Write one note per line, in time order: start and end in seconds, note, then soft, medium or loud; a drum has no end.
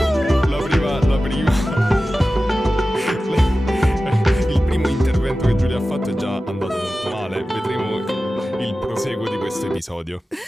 0.00 0.22 D2 loud
0.00 1.00 C3 medium
0.00 3.34 G3 medium
0.00 1.00 E4 medium
0.00 0.10 F#4 medium
0.00 0.10 A4 medium
0.00 1.00 B4 medium
0.00 high conga medium
0.14 0.36 G3 medium
0.14 0.37 C4 medium
0.14 0.37 E4 medium
0.14 0.37 B4 medium
0.14 high conga medium
0.14 shaker medium
0.29 0.41 C2 medium
0.29 0.40 E4 medium
0.29 0.39 G4 medium
0.29 shaker medium
0.43 kick medium
0.43 cross-stick loud
0.43 shaker medium
0.59 0.69 G4 medium
0.59 0.69 B4 medium
0.72 0.97 F#1 medium
0.72 0.95 G3 medium
0.72 0.95 C4 medium
0.72 0.95 E4 medium
0.72 0.84 E4 medium
0.72 0.84 G4 medium
0.72 0.96 B4 medium
0.72 kick loud
0.72 cross-stick medium
0.72 clap medium
0.72 low conga medium
0.72 shaker medium
0.88 shaker medium
1.02 1.40 G1 loud
1.02 1.43 G3 medium
1.02 1.44 B3 medium
1.02 1.44 F#4 medium
1.02 3.36 F#4 medium
1.02 3.36 A4 medium
1.02 1.44 A4 loud
1.02 3.36 B4 medium
1.02 kick loud
1.02 shaker medium
1.32 1.43 C5 medium
1.32 1.42 E5 medium
1.32 high conga medium
1.32 shaker medium
1.47 1.59 G1 medium
1.47 1.69 G3 medium
1.47 1.69 B3 medium
1.47 1.69 F#4 medium
1.47 1.69 A4 medium
1.47 1.57 B4 medium
1.47 1.57 D5 medium
1.47 kick loud
1.47 cross-stick loud
1.47 high conga medium
1.47 shaker medium
1.61 low conga medium
1.61 shaker medium
1.77 1.87 G4 medium
1.77 1.86 B4 medium
1.77 mid tom medium
1.77 high conga medium
1.90 2.15 F#1 medium
1.90 2.13 G3 medium
1.90 2.13 B3 medium
1.90 2.13 F#4 medium
1.90 1.98 G4 medium
1.90 2.02 G4 medium
1.90 2.13 A4 medium
1.90 2.01 B4 medium
1.90 kick medium
1.90 cross-stick loud
1.90 high conga medium
1.90 low conga medium
1.90 shaker medium
2.06 shaker medium
2.14 2.20 D5 medium
2.20 2.57 A1 loud
2.20 2.50 B4 loud
2.20 kick medium
2.20 shaker medium
2.36 2.46 F#4 medium
2.36 2.45 A4 medium
2.36 high conga medium
2.49 2.72 G3 medium
2.49 2.72 B3 medium
2.49 2.72 F#4 medium
2.49 2.72 A4 medium
2.49 3.38 A4 loud
2.49 cross-stick medium
2.49 high conga medium
2.49 shaker medium
2.65 2.89 G1 medium
2.65 2.75 E4 medium
2.65 2.75 G4 medium
2.65 shaker medium
2.79 cross-stick loud
2.79 shaker medium
2.94 3.05 G4 medium
2.94 3.04 B4 medium
3.08 3.31 G3 medium
3.08 3.31 B3 medium
3.08 3.20 E4 medium
3.08 3.31 F#4 medium
3.08 3.19 G4 medium
3.08 3.31 A4 medium
3.08 cross-stick loud
3.08 clap medium
3.08 low conga medium
3.08 shaker medium
3.24 shaker medium
3.37 3.75 C2 loud
3.37 5.71 C3 medium
3.37 3.79 G3 loud
3.37 5.71 G3 medium
3.37 3.79 C4 medium
3.37 5.71 E4 medium
3.37 3.79 E4 medium
3.37 3.47 A4 loud
3.37 5.71 B4 medium
3.37 3.79 B4 loud
3.37 kick loud
3.37 shaker medium
3.67 4.23 G4 medium
3.67 3.78 B4 medium
3.67 3.78 D5 medium
3.67 high conga medium
3.67 shaker medium
3.82 3.94 C2 medium
3.82 4.04 G3 medium
3.82 4.04 C4 medium
3.82 4.04 E4 medium
3.82 3.93 A4 medium
3.82 4.04 B4 medium
3.82 3.92 C5 medium
3.82 kick loud
3.82 cross-stick loud
3.82 high conga medium
3.82 shaker medium
3.96 low conga medium
3.96 shaker medium
4.12 4.22 G4 medium
4.12 4.22 B4 medium
4.12 mid tom medium
4.12 high conga medium
4.26 4.50 B1 medium
4.26 4.48 G3 medium
4.26 4.48 C4 medium
4.26 4.49 E4 medium
4.26 4.37 G4 medium
4.26 4.36 B4 medium
4.26 4.49 B4 medium
4.26 kick medium
4.26 cross-stick loud
4.26 clap loud
4.26 high conga medium
4.26 low conga medium
4.26 shaker medium
4.41 shaker medium
4.55 4.93 D2 medium
4.55 kick medium
4.55 shaker medium
4.71 4.81 F#4 medium
4.71 4.80 A4 medium
4.71 high conga medium
4.85 5.07 G3 medium
4.85 5.07 C4 medium
4.85 5.07 E4 medium
4.85 5.07 B4 medium
4.85 cross-stick loud
4.85 open hi-hat medium
4.85 high conga medium
4.85 shaker medium
5.00 5.12 C2 medium
5.00 5.10 E4 medium
5.00 5.10 G4 medium
5.00 shaker medium
5.14 kick loud
5.14 high tom medium
5.14 shaker medium
5.30 5.40 G4 medium
5.30 5.39 B4 medium
5.43 5.68 F#1 medium
5.43 5.66 G3 medium
5.43 5.66 C4 medium
5.43 5.66 E4 medium
5.43 5.55 E4 medium
5.43 5.54 G4 medium
5.43 5.66 B4 medium
5.43 mid tom loud
5.43 high conga medium
5.43 low conga medium
5.43 shaker medium
5.59 floor tom loud
5.59 shaker medium
5.73 8.06 G2 medium
5.73 6.14 G3 medium
5.73 6.14 B3 medium
5.73 8.06 B3 medium
5.73 8.06 F#4 medium
5.73 6.14 F#4 medium
5.73 8.06 A4 medium
5.73 6.14 A4 loud
6.02 6.13 C5 medium
6.02 6.13 E5 medium
6.17 6.39 G3 medium
6.17 6.39 B3 medium
6.17 6.40 F#4 medium
6.17 6.40 A4 medium
6.17 6.28 B4 soft
6.17 6.27 D5 medium
6.47 6.57 G4 medium
6.47 6.57 B4 medium
6.61 6.84 G3 medium
6.61 6.84 B3 medium
6.61 6.84 F#4 medium
6.61 6.72 G4 medium
6.61 6.84 A4 medium
6.61 6.72 B4 medium
7.06 7.16 F#4 medium
7.06 7.16 A4 medium
7.20 7.42 G3 medium
7.20 7.43 B3 medium
7.20 7.43 F#4 medium
7.20 7.43 A4 medium
7.35 7.46 E4 medium
7.35 7.45 G4 medium
7.50 8.09 A4 medium
7.65 7.75 G4 medium
7.65 7.74 B4 medium
7.79 8.01 G3 medium
7.79 8.01 B3 medium
7.79 7.90 E4 medium
7.79 8.01 F#4 medium
7.79 7.89 G4 medium
7.79 8.02 A4 medium
8.08 9.79 C3 medium
8.08 8.49 G3 medium
8.08 9.79 G3 medium
8.08 8.49 C4 medium
8.08 9.79 E4 medium
8.08 8.49 E4 medium
8.08 8.50 C5 loud
8.08 9.22 C5 loud
8.38 8.49 B4 medium
8.38 8.48 D5 medium
8.53 8.75 G3 medium
8.53 8.75 C4 medium
8.53 8.75 E4 medium
8.53 8.63 A4 medium
8.53 8.75 B4 medium
8.53 8.63 C5 medium
8.83 8.93 G4 medium
8.83 8.92 B4 medium
8.96 9.19 G3 medium
8.96 9.19 C4 medium
8.96 9.19 E4 medium
8.96 9.07 G4 medium
8.96 9.07 B4 medium
8.96 9.19 B4 medium
9.27 9.79 B4 medium
9.41 9.51 F#4 medium
9.41 9.51 A4 medium
9.55 9.78 G3 medium
9.55 9.78 C4 medium
9.55 9.78 E4 medium
9.55 9.78 B4 medium
9.71 9.79 E4 medium
9.71 9.79 G4 medium